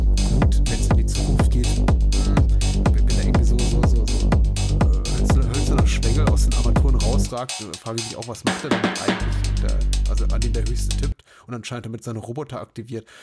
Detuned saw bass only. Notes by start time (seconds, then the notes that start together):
0.06 G1
0.17 G1
0.30 G1
0.54 G1
0.66 D1
0.79 G1
1.03 G1
1.15 G1
1.27 G1
1.52 G1
1.64 G1
1.76 G1
2.01 G1
2.13 G1
2.25 G1
2.49 G1
2.61 G1
2.74 G1
2.86 G1
2.98 G1
3.10 G1
3.23 G1
3.35 G1
3.47 G1
3.59 G1
3.71 G1
3.96 G1
4.08 G1
4.20 G1
4.32 G1
4.45 G1
4.57 G1
4.69 G1
4.81 G1
4.93 G1
5.05 G1
5.18 G1
5.30 G1
5.42 G1
5.54 G1
5.67 G1
5.78 G1
5.91 G1
6.03 G1
6.15 G1
6.27 G1
6.40 G1
6.52 G1
6.64 G1
6.76 G1
6.89 G1
7.00 G1
7.13 G1
9.20 G1